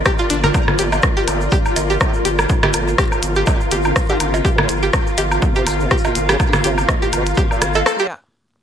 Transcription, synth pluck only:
0, 0, Header, 1, 2, 480
1, 0, Start_track
1, 0, Key_signature, -2, "minor"
1, 0, Tempo, 487805
1, 535, Time_signature, 4, 2, 24, 8
1, 7945, End_track
2, 0, Start_track
2, 0, Title_t, "Synth pluck"
2, 0, Program_c, 0, 84
2, 55, Note_on_c, 0, 67, 100
2, 116, Note_off_c, 0, 67, 0
2, 189, Note_on_c, 0, 65, 80
2, 261, Note_off_c, 0, 65, 0
2, 295, Note_on_c, 0, 62, 75
2, 386, Note_off_c, 0, 62, 0
2, 429, Note_on_c, 0, 70, 79
2, 477, Note_off_c, 0, 70, 0
2, 775, Note_on_c, 0, 67, 78
2, 812, Note_off_c, 0, 67, 0
2, 1149, Note_on_c, 0, 67, 80
2, 1221, Note_off_c, 0, 67, 0
2, 1495, Note_on_c, 0, 67, 80
2, 1532, Note_off_c, 0, 67, 0
2, 1869, Note_on_c, 0, 67, 73
2, 1941, Note_off_c, 0, 67, 0
2, 2215, Note_on_c, 0, 67, 78
2, 2252, Note_off_c, 0, 67, 0
2, 2589, Note_on_c, 0, 67, 80
2, 2661, Note_off_c, 0, 67, 0
2, 2936, Note_on_c, 0, 67, 83
2, 2972, Note_off_c, 0, 67, 0
2, 3309, Note_on_c, 0, 67, 79
2, 3381, Note_off_c, 0, 67, 0
2, 3656, Note_on_c, 0, 67, 73
2, 3692, Note_off_c, 0, 67, 0
2, 4029, Note_on_c, 0, 67, 80
2, 4101, Note_off_c, 0, 67, 0
2, 4375, Note_on_c, 0, 67, 83
2, 4411, Note_off_c, 0, 67, 0
2, 4748, Note_on_c, 0, 67, 75
2, 4821, Note_off_c, 0, 67, 0
2, 5095, Note_on_c, 0, 67, 76
2, 5132, Note_off_c, 0, 67, 0
2, 5469, Note_on_c, 0, 67, 80
2, 5541, Note_off_c, 0, 67, 0
2, 5815, Note_on_c, 0, 67, 86
2, 5851, Note_off_c, 0, 67, 0
2, 6189, Note_on_c, 0, 67, 76
2, 6261, Note_off_c, 0, 67, 0
2, 6536, Note_on_c, 0, 67, 75
2, 6572, Note_off_c, 0, 67, 0
2, 6909, Note_on_c, 0, 67, 75
2, 6981, Note_off_c, 0, 67, 0
2, 7255, Note_on_c, 0, 67, 84
2, 7292, Note_off_c, 0, 67, 0
2, 7629, Note_on_c, 0, 69, 96
2, 7677, Note_off_c, 0, 69, 0
2, 7735, Note_on_c, 0, 69, 83
2, 7796, Note_off_c, 0, 69, 0
2, 7869, Note_on_c, 0, 67, 79
2, 7941, Note_off_c, 0, 67, 0
2, 7945, End_track
0, 0, End_of_file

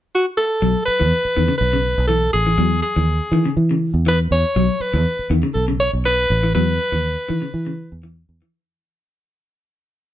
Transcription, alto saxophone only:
0, 0, Header, 1, 2, 480
1, 0, Start_track
1, 0, Tempo, 494234
1, 605, Time_signature, 4, 2, 24, 8
1, 9841, End_track
2, 0, Start_track
2, 0, Title_t, "Alto saxophone"
2, 0, Program_c, 0, 65
2, 143, Note_on_c, 0, 66, 89
2, 247, Note_off_c, 0, 66, 0
2, 362, Note_on_c, 0, 69, 88
2, 807, Note_off_c, 0, 69, 0
2, 828, Note_on_c, 0, 71, 91
2, 1512, Note_off_c, 0, 71, 0
2, 1534, Note_on_c, 0, 71, 86
2, 1989, Note_off_c, 0, 71, 0
2, 2014, Note_on_c, 0, 69, 100
2, 2246, Note_off_c, 0, 69, 0
2, 2261, Note_on_c, 0, 68, 84
2, 2712, Note_off_c, 0, 68, 0
2, 2740, Note_on_c, 0, 68, 67
2, 3426, Note_off_c, 0, 68, 0
2, 3966, Note_on_c, 0, 71, 94
2, 4071, Note_off_c, 0, 71, 0
2, 4193, Note_on_c, 0, 73, 96
2, 4674, Note_on_c, 0, 71, 80
2, 4689, Note_off_c, 0, 73, 0
2, 5154, Note_off_c, 0, 71, 0
2, 5379, Note_on_c, 0, 69, 77
2, 5490, Note_off_c, 0, 69, 0
2, 5632, Note_on_c, 0, 73, 95
2, 5741, Note_off_c, 0, 73, 0
2, 5880, Note_on_c, 0, 71, 106
2, 6326, Note_off_c, 0, 71, 0
2, 6355, Note_on_c, 0, 71, 98
2, 7764, Note_off_c, 0, 71, 0
2, 9841, End_track
0, 0, End_of_file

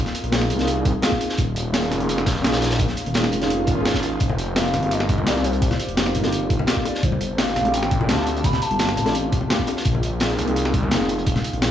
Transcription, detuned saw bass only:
0, 0, Header, 1, 2, 480
1, 0, Start_track
1, 0, Tempo, 352941
1, 1884, Time_signature, 4, 2, 24, 8
1, 15920, End_track
2, 0, Start_track
2, 0, Title_t, "Detuned saw bass"
2, 0, Program_c, 0, 39
2, 322, Note_on_c, 0, 34, 108
2, 684, Note_on_c, 0, 36, 89
2, 704, Note_off_c, 0, 34, 0
2, 1265, Note_off_c, 0, 36, 0
2, 1883, Note_on_c, 0, 27, 96
2, 2602, Note_on_c, 0, 29, 89
2, 2622, Note_off_c, 0, 27, 0
2, 3322, Note_on_c, 0, 34, 98
2, 3342, Note_off_c, 0, 29, 0
2, 3904, Note_off_c, 0, 34, 0
2, 4163, Note_on_c, 0, 27, 104
2, 4523, Note_on_c, 0, 29, 90
2, 4543, Note_off_c, 0, 27, 0
2, 5002, Note_on_c, 0, 32, 97
2, 5023, Note_off_c, 0, 29, 0
2, 5704, Note_off_c, 0, 32, 0
2, 5722, Note_on_c, 0, 29, 95
2, 6441, Note_on_c, 0, 31, 88
2, 6462, Note_off_c, 0, 29, 0
2, 7163, Note_on_c, 0, 36, 104
2, 7183, Note_off_c, 0, 31, 0
2, 7745, Note_off_c, 0, 36, 0
2, 8004, Note_on_c, 0, 29, 104
2, 8362, Note_on_c, 0, 31, 91
2, 8383, Note_off_c, 0, 29, 0
2, 8944, Note_off_c, 0, 31, 0
2, 9562, Note_on_c, 0, 31, 95
2, 10282, Note_on_c, 0, 33, 87
2, 10303, Note_off_c, 0, 31, 0
2, 11001, Note_on_c, 0, 38, 100
2, 11022, Note_off_c, 0, 33, 0
2, 11584, Note_off_c, 0, 38, 0
2, 11843, Note_on_c, 0, 31, 100
2, 12202, Note_on_c, 0, 33, 90
2, 12222, Note_off_c, 0, 31, 0
2, 12784, Note_off_c, 0, 33, 0
2, 13403, Note_on_c, 0, 34, 101
2, 14123, Note_on_c, 0, 36, 93
2, 14144, Note_off_c, 0, 34, 0
2, 14844, Note_on_c, 0, 29, 99
2, 14864, Note_off_c, 0, 36, 0
2, 15425, Note_off_c, 0, 29, 0
2, 15684, Note_on_c, 0, 34, 106
2, 15920, Note_off_c, 0, 34, 0
2, 15920, End_track
0, 0, End_of_file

